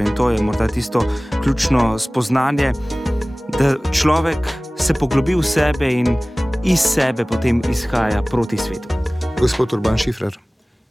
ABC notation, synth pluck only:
X:1
M:4/4
L:1/16
Q:1/4=95
K:G#m
V:1 name="Synth pluck"
[G,DB]3 [G,DB]3 [G,DB]2 [=A,CB] z2 [A,CB] z4 | [G,B,A]3 [G,B,A]3 [G,B,A]2 [F,DA] z2 [F,DA] z2 [F,DA] z | [G,DB]3 [G,DB]3 [G,DB]2 [=A,CB] z2 [A,CB] z2 [A,CB] z | [G,B,A]3 [G,B,A]3 [G,B,A]2 [F,DA] z2 [F,DA] z2 [F,DA] z |]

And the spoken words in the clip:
In to je morda tisto ključno spoznanje, da človek se poglobi v sebe in iz sebe potem izhaja proti svetu. Gospod Urban Šifrer.